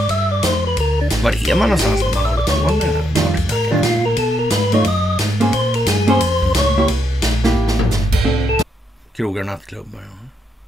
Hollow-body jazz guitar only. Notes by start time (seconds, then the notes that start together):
3.15 D#3 G3 D4 F4
3.71 D#3 G3 D4 F4
4.73 A3 D#4 F4
5.40 A#3 C#4 G#4 C5
6.07 A#3 C#4 G#4 C5
6.78 A#3 E4 G4
7.44 A#3 E4 G4
8.24 F3 C4 D4 A4
8.59 F3 C4